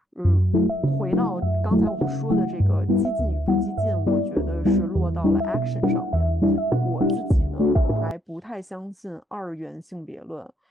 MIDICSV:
0, 0, Header, 1, 5, 480
1, 0, Start_track
1, 0, Tempo, 588235
1, 201, Time_signature, 4, 2, 24, 8
1, 6619, End_track
2, 0, Start_track
2, 0, Title_t, "Synth pluck"
2, 0, Program_c, 0, 84
2, 567, Note_on_c, 0, 76, 81
2, 775, Note_off_c, 0, 76, 0
2, 919, Note_on_c, 0, 78, 77
2, 1127, Note_off_c, 0, 78, 0
2, 1160, Note_on_c, 0, 76, 84
2, 1270, Note_off_c, 0, 76, 0
2, 1527, Note_on_c, 0, 76, 78
2, 1625, Note_off_c, 0, 76, 0
2, 1640, Note_on_c, 0, 78, 80
2, 1750, Note_off_c, 0, 78, 0
2, 1880, Note_on_c, 0, 78, 81
2, 1990, Note_off_c, 0, 78, 0
2, 2488, Note_on_c, 0, 76, 81
2, 2695, Note_off_c, 0, 76, 0
2, 2842, Note_on_c, 0, 78, 81
2, 3048, Note_off_c, 0, 78, 0
2, 3081, Note_on_c, 0, 76, 87
2, 3190, Note_off_c, 0, 76, 0
2, 3321, Note_on_c, 0, 74, 80
2, 3431, Note_off_c, 0, 74, 0
2, 4409, Note_on_c, 0, 76, 83
2, 4616, Note_off_c, 0, 76, 0
2, 4762, Note_on_c, 0, 78, 75
2, 4968, Note_off_c, 0, 78, 0
2, 5000, Note_on_c, 0, 76, 83
2, 5110, Note_off_c, 0, 76, 0
2, 5367, Note_on_c, 0, 76, 80
2, 5465, Note_off_c, 0, 76, 0
2, 5480, Note_on_c, 0, 78, 82
2, 5590, Note_off_c, 0, 78, 0
2, 5719, Note_on_c, 0, 78, 78
2, 5830, Note_off_c, 0, 78, 0
2, 6327, Note_on_c, 0, 76, 82
2, 6535, Note_off_c, 0, 76, 0
2, 6619, End_track
3, 0, Start_track
3, 0, Title_t, "Synth stab"
3, 0, Program_c, 1, 62
3, 201, Note_on_c, 1, 42, 89
3, 436, Note_on_c, 1, 54, 74
3, 441, Note_on_c, 1, 57, 69
3, 446, Note_on_c, 1, 64, 82
3, 540, Note_off_c, 1, 54, 0
3, 542, Note_off_c, 1, 57, 0
3, 545, Note_off_c, 1, 64, 0
3, 563, Note_off_c, 1, 42, 0
3, 681, Note_on_c, 1, 49, 71
3, 917, Note_on_c, 1, 54, 77
3, 921, Note_on_c, 1, 57, 69
3, 926, Note_on_c, 1, 64, 86
3, 1021, Note_off_c, 1, 54, 0
3, 1023, Note_off_c, 1, 57, 0
3, 1025, Note_off_c, 1, 64, 0
3, 1043, Note_off_c, 1, 49, 0
3, 1161, Note_on_c, 1, 42, 71
3, 1397, Note_on_c, 1, 54, 74
3, 1401, Note_on_c, 1, 57, 68
3, 1406, Note_on_c, 1, 64, 81
3, 1500, Note_off_c, 1, 54, 0
3, 1503, Note_off_c, 1, 57, 0
3, 1505, Note_off_c, 1, 64, 0
3, 1523, Note_off_c, 1, 42, 0
3, 1641, Note_on_c, 1, 49, 76
3, 1876, Note_on_c, 1, 54, 74
3, 1880, Note_on_c, 1, 57, 70
3, 1885, Note_on_c, 1, 64, 82
3, 1980, Note_off_c, 1, 54, 0
3, 1982, Note_off_c, 1, 57, 0
3, 1985, Note_off_c, 1, 64, 0
3, 2003, Note_off_c, 1, 49, 0
3, 2121, Note_on_c, 1, 43, 89
3, 2356, Note_on_c, 1, 55, 76
3, 2360, Note_on_c, 1, 59, 71
3, 2365, Note_on_c, 1, 64, 82
3, 2460, Note_off_c, 1, 55, 0
3, 2462, Note_off_c, 1, 59, 0
3, 2464, Note_off_c, 1, 64, 0
3, 2483, Note_off_c, 1, 43, 0
3, 2601, Note_on_c, 1, 38, 69
3, 2837, Note_on_c, 1, 55, 76
3, 2841, Note_on_c, 1, 59, 73
3, 2846, Note_on_c, 1, 64, 84
3, 2940, Note_off_c, 1, 55, 0
3, 2943, Note_off_c, 1, 59, 0
3, 2945, Note_off_c, 1, 64, 0
3, 2963, Note_off_c, 1, 38, 0
3, 3081, Note_on_c, 1, 43, 73
3, 3316, Note_on_c, 1, 55, 72
3, 3321, Note_on_c, 1, 59, 69
3, 3326, Note_on_c, 1, 64, 80
3, 3420, Note_off_c, 1, 55, 0
3, 3423, Note_off_c, 1, 59, 0
3, 3425, Note_off_c, 1, 64, 0
3, 3443, Note_off_c, 1, 43, 0
3, 3561, Note_on_c, 1, 38, 91
3, 3797, Note_on_c, 1, 55, 89
3, 3801, Note_on_c, 1, 59, 80
3, 3806, Note_on_c, 1, 64, 102
3, 3900, Note_off_c, 1, 55, 0
3, 3902, Note_off_c, 1, 59, 0
3, 3905, Note_off_c, 1, 64, 0
3, 3923, Note_off_c, 1, 38, 0
3, 4041, Note_on_c, 1, 40, 88
3, 4276, Note_on_c, 1, 55, 75
3, 4281, Note_on_c, 1, 62, 69
3, 4285, Note_on_c, 1, 64, 81
3, 4380, Note_off_c, 1, 55, 0
3, 4382, Note_off_c, 1, 62, 0
3, 4385, Note_off_c, 1, 64, 0
3, 4403, Note_off_c, 1, 40, 0
3, 4521, Note_on_c, 1, 47, 70
3, 4756, Note_on_c, 1, 55, 75
3, 4760, Note_on_c, 1, 62, 70
3, 4766, Note_on_c, 1, 64, 82
3, 4860, Note_off_c, 1, 55, 0
3, 4862, Note_off_c, 1, 62, 0
3, 4865, Note_off_c, 1, 64, 0
3, 4883, Note_off_c, 1, 47, 0
3, 5001, Note_on_c, 1, 40, 76
3, 5236, Note_on_c, 1, 55, 75
3, 5241, Note_on_c, 1, 62, 71
3, 5245, Note_on_c, 1, 64, 83
3, 5340, Note_off_c, 1, 55, 0
3, 5342, Note_off_c, 1, 62, 0
3, 5345, Note_off_c, 1, 64, 0
3, 5363, Note_off_c, 1, 40, 0
3, 5481, Note_on_c, 1, 47, 76
3, 5716, Note_on_c, 1, 55, 74
3, 5721, Note_on_c, 1, 62, 71
3, 5725, Note_on_c, 1, 64, 85
3, 5820, Note_off_c, 1, 55, 0
3, 5822, Note_off_c, 1, 62, 0
3, 5825, Note_off_c, 1, 64, 0
3, 5843, Note_off_c, 1, 47, 0
3, 5961, Note_on_c, 1, 38, 90
3, 6196, Note_on_c, 1, 57, 75
3, 6201, Note_on_c, 1, 62, 71
3, 6205, Note_on_c, 1, 66, 82
3, 6300, Note_off_c, 1, 57, 0
3, 6302, Note_off_c, 1, 62, 0
3, 6305, Note_off_c, 1, 66, 0
3, 6323, Note_off_c, 1, 38, 0
3, 6441, Note_on_c, 1, 45, 71
3, 6619, Note_off_c, 1, 45, 0
3, 6619, End_track
4, 0, Start_track
4, 0, Title_t, "Riser"
4, 0, Program_c, 2, 103
4, 5960, Note_on_c, 2, 60, 82
4, 6619, Note_off_c, 2, 60, 0
4, 6619, End_track
5, 0, Start_track
5, 0, Title_t, "Drums"
5, 681, Note_on_c, 9, 38, 61
5, 763, Note_off_c, 9, 38, 0
5, 920, Note_on_c, 9, 38, 117
5, 924, Note_on_c, 9, 37, 88
5, 1001, Note_off_c, 9, 38, 0
5, 1006, Note_off_c, 9, 37, 0
5, 1642, Note_on_c, 9, 37, 95
5, 1642, Note_on_c, 9, 38, 112
5, 1646, Note_off_c, 9, 37, 0
5, 1646, Note_on_c, 9, 37, 95
5, 1723, Note_off_c, 9, 38, 0
5, 1728, Note_off_c, 9, 37, 0
5, 3321, Note_on_c, 9, 38, 63
5, 3403, Note_off_c, 9, 38, 0
5, 3562, Note_on_c, 9, 37, 98
5, 3562, Note_on_c, 9, 38, 121
5, 3566, Note_off_c, 9, 37, 0
5, 3566, Note_on_c, 9, 37, 97
5, 3643, Note_off_c, 9, 38, 0
5, 3648, Note_off_c, 9, 37, 0
5, 4521, Note_on_c, 9, 38, 65
5, 4602, Note_off_c, 9, 38, 0
5, 4759, Note_on_c, 9, 38, 114
5, 4764, Note_on_c, 9, 37, 93
5, 4841, Note_off_c, 9, 38, 0
5, 4845, Note_off_c, 9, 37, 0
5, 5482, Note_on_c, 9, 37, 102
5, 5482, Note_on_c, 9, 38, 116
5, 5486, Note_off_c, 9, 37, 0
5, 5486, Note_on_c, 9, 37, 99
5, 5564, Note_off_c, 9, 38, 0
5, 5568, Note_off_c, 9, 37, 0
5, 5960, Note_on_c, 9, 36, 114
5, 6042, Note_off_c, 9, 36, 0
5, 6328, Note_on_c, 9, 36, 93
5, 6410, Note_off_c, 9, 36, 0
5, 6441, Note_on_c, 9, 37, 64
5, 6441, Note_on_c, 9, 38, 65
5, 6523, Note_off_c, 9, 37, 0
5, 6523, Note_off_c, 9, 38, 0
5, 6619, End_track
0, 0, End_of_file